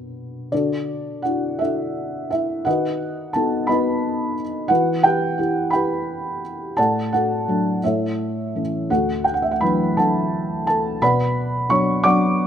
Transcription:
felt piano
Already playing: B2 B3 D4 F#4 B4
0.52 D3 D4 F#4 A4 D5
1.22 D4 E4 F#4 F#5
1.59 D4 E4 F#4 A4 E5
2.31 E4 E5
2.65 D#3 F#4 B4 D#5 F#5
3.33 B3 D#4 F#4 A4 A5
3.67 B3 D#4 F#4 B4 D#5 B5
4.68 E3 F#4 B4 F#5
5.03 G4 B4 G5
5.38 E4 G4
5.70 E4 G4 B4 G5 B5
6.77 A2 A4 D5 F#5 A5
7.12 F#4 A4 F#5
7.48 F#3 A3 D4
7.84 A2 E4 A4 C#5 E5
8.55 E3 A3 C#4
8.90 D2 F#4 A4 F#5
9.24 G5
9.34 F#5
9.42 E5
9.51 F#5
9.61 E3 F#3 D4 B4 B5
9.97 E3 F#3 D4 A4 F#5 A5
10.67 A4 A5
11.02 B2 B4 D5 F#5 B5
11.69 F#3 B3 D4 C#5 C#6
12.04 F#3 B3 D4 D5 F#5 D6

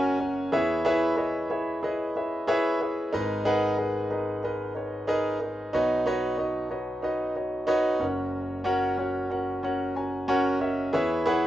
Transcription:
grand piano
Already playing: F#1 F#2 C#4 F#4 A#4 C#5 E5 F#5 G#5
0.19 C#4 F#4 A#4 C#5 F#5
0.52 E2 E3 E4 G#4 B4 C#5 E5
0.85 E4 G#4 B4 C#5 E5
1.16 E4 G#4 B4 C#5 D#5
1.50 E4 G#4 B4 C#5 E5
1.83 E4 G#4 B4 C#5 D#5
2.16 E4 G#4 B4 C#5 E5
2.47 E4 G#4 B4 C#5 E5
2.81 E4 G#4 B4 C#5
3.13 G#1 G#2 D#4 G#4 A#4 B4 D#5
3.45 D#4 G#4 A#4 B4 F#5
3.77 D#4 G#4 A#4 B4 D#5
4.10 D#4 G#4 A#4 B4 D#5
4.43 D#4 G#4 A#4 B4 D#5
4.75 D#4 G#4 A#4 B4 C#5
5.07 D#4 G#4 A#4 B4 D#5
5.40 D#4 G#4 A#4 B4 D#5
5.73 B1 B2 D#4 F#4 B4 C#5 D#5
6.06 D#4 F#4 B4 C#5 D#5
6.38 D#4 F#4 B4 C#5 D#5
6.70 D#4 F#4 B4 C#5 D#5
7.02 D#4 F#4 B4 C#5 D#5
7.35 D#4 F#4 B4 C#5 D#5
7.67 D#4 F#4 B4 C#5 D#5
8.00 F#1 F#2 C#4 F#4 A#4 C#5 F#5
8.64 C#4 F#4 A#4 C#5 F#5
8.97 C#4 F#4 A#4 C#5 F#5
9.30 C#4 F#4 A#4 C#5 F#5
9.63 C#4 F#4 A#4 C#5 F#5
9.95 C#4 F#4 A#4 C#5 G#5 A#5
10.28 C#4 F#4 A#4 C#5 F#5 G#5
10.45 F#5
10.60 C#4 F#4 A#4 C#5 D#5 E5
10.93 E2 E3 E4 G#4 B4 C#5 E5
11.26 E4 G#4 B4 C#5 F#5

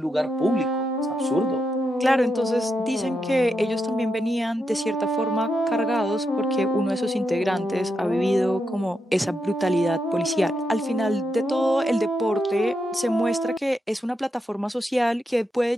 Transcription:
french horn
0.06 C4
0.99 D4
1.20 C4
1.77 B3
2.35 A3
2.91 F3
3.48 A3
4.59 D4
5.50 E4
5.72 D4
6.29 C4
6.85 B3
7.42 G3
7.99 B3
9.14 D4
10.05 E4
10.27 D4
10.83 C4
11.39 E4
12.31 G4
12.53 F4
13.08 E4

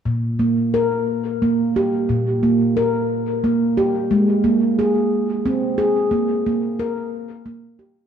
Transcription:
handpan
0.06 A#2
0.39 A#3
0.74 A#4
1.42 A#3
1.76 G4
2.09 A#2
2.43 A#3
2.77 A#4
3.44 A#3
3.77 G4
4.11 G#3
4.44 A#3
4.79 G#4
5.46 C4
5.78 G#4
6.11 A#3
6.46 A#3
6.79 A#4
7.46 A#3
7.79 G4

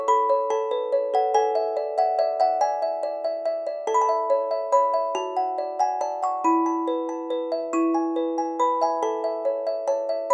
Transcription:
music box
Already playing: C#5
0.08 A4 B5
0.29 C#5
0.50 A4 A5
0.71 B4
0.92 C#5
1.14 A4 F#5
1.34 A4 G#5
1.55 E5
1.77 D5
1.98 E5 F#5
2.19 D5 E5
2.40 E5 F#5
2.61 D5 G#5
2.82 E5
3.03 D5
3.24 E5
3.45 E5
3.67 D5
3.87 A4 A5
3.94 B5
4.01 A5
4.09 E5
4.30 C#5
4.51 E5
4.72 C#5 B5
4.94 E5
5.15 F#4 A5
5.37 F#5
5.58 D5
5.79 F#5 G#5
6.01 D5 A5
6.23 F#5 C#6
6.44 E4 B5
6.66 A5
6.88 B4
7.09 A5
7.30 B4
7.52 E5
7.73 E4 C#6
7.94 G#5
8.16 B4
8.38 G#5
8.59 B4 B5
8.81 E5 G#5
9.03 A4 A5
9.24 E5
9.45 C#5
9.67 E5
9.88 C#5 A5
10.09 E5
10.30 C#5 B5

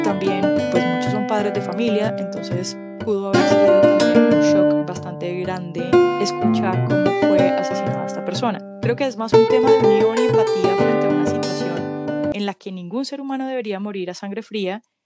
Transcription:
steel-string acoustic guitar
Already playing: D3 B3 D4 E4
0.10 G2 D4
0.27 G4
0.43 D4
0.56 G2 B3
0.75 B3
1.06 C3
1.39 G3
1.55 C3 G3
1.87 G3
2.04 C3
2.36 E4
2.51 C3
3.00 G2
3.33 G3 D4 G4
3.49 G2 D4 G4
3.67 D4 F4
3.83 D4 F4
3.99 G2 A#3 D4
4.15 A#3 D4
4.30 D3 D4
4.48 G2
4.96 G2
5.44 G2
5.78 B3
5.93 G2 F4
6.41 A2
6.73 B2
6.90 C3 D4
7.06 G4
7.22 D4
7.38 C3 C4
7.71 G3
7.86 C3
8.35 C3
8.83 C3
9.32 C3 A4
9.50 B4
9.63 C4
9.67 A4
9.80 C3 G4
10.00 A4
10.17 B4
10.29 C3
10.34 A4
10.47 G4
10.64 G4
10.78 G2 D3 B3 D4
11.10 D4
11.27 G2 B3
11.43 D4
11.60 B3
11.77 G2
12.08 D4
12.24 G2

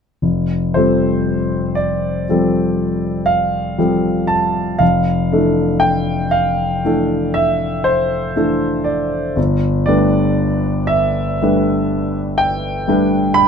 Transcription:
grand piano
0.22 F1
0.74 F3 G3 C4 A4 C5
1.75 D5
2.29 F3 G3 C4 A4
3.26 F5
3.78 F3 G3 C4 A4
4.27 A5
4.79 F1 F5
5.32 E3 A3 D4 A4
5.80 G5
6.31 F5
6.85 E3 A3 D4 A4
7.34 E5
7.84 C5
8.36 E3 A3 D4 A4
8.84 D5
9.36 G1
9.86 G3 A3 D4 B4 D5
10.87 E5
11.42 G3 A3 D4 B4
12.38 G5
12.88 G3 A3 D4 B4
13.34 B5

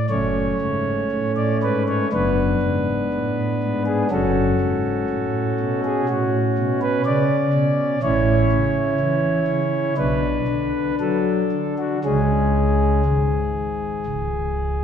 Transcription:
pipe organ
0.10 F#1 F#2 A3 C#4 C#5
0.61 G#2
1.12 A2
1.36 D5
1.63 G#2 B4
1.88 C#5
2.12 F#1 F#2 B3 D4 B4
2.63 G#2
3.14 A2
3.63 G#2
3.86 G#4
4.11 F#1 F#2 C#4 F#4 A4
4.61 G#2
5.10 A2
5.60 B2
5.85 G#4
6.09 A2 F#4
6.58 B2
6.82 B4
7.05 C#3 D5
7.53 B2
8.03 A1 A2 C#4 E4 C#5
8.52 C#3
9.00 E3
9.48 C#3
9.97 B1 B2 D4 B4
10.48 D3
11.00 F#3 A4
11.52 D3
11.78 F#4
12.04 C#2 C#3 G#3 C#4 G#4
13.05 G#1 G#2
14.06 C#1 C#2

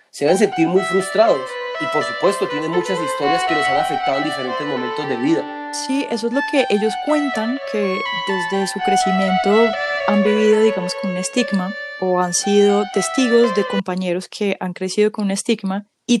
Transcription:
violin
0.28 G5
0.52 F#5
0.77 E5
1.02 D5
1.26 C5
1.50 B4
1.75 E5
2.01 D5
2.24 C5
2.49 B4
2.73 A4
2.86 B4
2.97 C5
3.23 F#4
3.49 E5
3.64 F#5
3.76 G5
4.00 F#5
4.13 E5
4.25 D5
4.49 C5
4.64 B4
4.77 A4
5.03 G4
5.29 D4
6.33 A5
6.57 G5
6.83 F#5
7.09 E5
7.34 D5
7.59 C#5
7.82 C#6
8.06 B5
8.29 A5
8.53 G5
8.79 F#5
9.02 E5
9.27 F#5
9.52 E5
9.76 D5
10.00 C#5
10.26 B4
10.53 A4
10.67 C#5
10.80 C#5
11.37 D5
12.43 G5
12.69 F#5
12.95 E5
13.20 D5
13.44 C5
13.69 B4

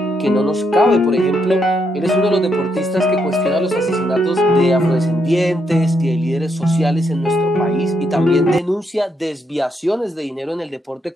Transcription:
hollow-body jazz guitar
Already playing: F#3 C#4 D#4
0.26 G#3
0.73 G#4
0.86 A#3
0.97 F4
1.17 F#3 F#4
1.33 A4
1.50 C#5
1.62 F#5
1.87 F5
2.06 F#3 D#5
2.31 F#4
2.52 A4
2.77 C#5
2.97 F#3 D#5
3.18 F5
3.33 D#5
3.46 C#5
3.71 B4
3.88 F#3
3.92 A4
4.16 F#4
4.37 G#4
4.49 F3
4.60 F4
4.80 E3 D#4
4.84 F#4
5.71 E3
6.63 E3
7.25 G#4
7.55 F#3
8.16 E3
8.26 F4
8.46 D#3 F#3 C#4 F#4

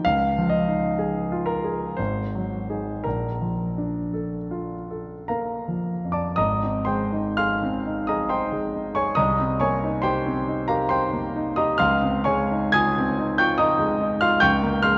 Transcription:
grand piano
0.05 C#2 F5
0.38 F3
0.49 D#5
0.68 D#4
0.99 G#4
1.32 F4
1.46 A#4
1.64 G#4
1.97 G#1 C5
2.35 F#3
2.69 D#4 G#4
3.04 A#1 A#4
3.41 F3
3.78 D4
4.14 A4
4.51 F4
4.91 A4
5.28 A#3 A#4 F5 A#5
5.68 F3
6.05 F2
6.12 D5 A5 D6
6.36 G#1 D#5 A#5 D#6
6.63 C4
6.85 G#3 C5 G5 C6
7.13 D#4
7.37 G#4 F5 C6 F6
7.63 C4
7.86 D#4
8.07 G#4 D#5 A#5 D#6
8.29 D#4 C5 G5 C6
8.52 G#3
8.74 D#4
8.95 G#4 C#5 G#5 C#6
9.15 C2 D#5 A#5 D#6
9.39 C4
9.60 A#3 C#5 G#5 C#6
9.84 D#4
10.02 G4 C5 G5 C6
10.26 C4
10.48 D#4
10.68 G4 A#4 F5 A#5
10.89 D#4 C5 G5 C6
11.13 A#3
11.36 D#4
11.56 G4 D#5 A#5 D#6
11.78 C#2 F5 C6 F6
12.02 C4
12.24 G#3 C#5 G#5 C#6
12.51 D#4
12.72 F4 G#5 D#6 G#6
12.98 C4
13.19 D#4
13.38 F4 G5 C#6 G6
13.58 D#4 D#5 A#5 D#6
13.79 G#3
14.01 D#4
14.21 F4 F5 C6 F6
14.40 C#2 G5 C#6 G6
14.63 A#3
14.82 G#3 F5 C6 F6

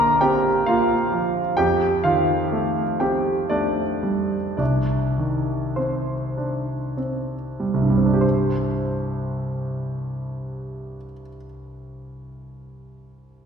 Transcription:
grand piano
Already playing: A#1 D3 A#3 A#4 C5 D5 A#5 C6 D6
0.21 C4 G4 G5
0.66 A#3 F4 F5
1.12 F3
1.57 F2 G4 G5
2.04 D#3 F4 F5
2.52 A3
3.00 C4 G4 G5
3.50 A3 D4 D5
4.03 G3
4.57 C2 D4 D5
5.18 D#3
5.76 C4 C5
6.37 D4
6.97 C4
7.60 G3
7.74 C2
7.82 G2
7.90 G3
7.97 C4
8.06 D4
8.13 G4
8.21 C5

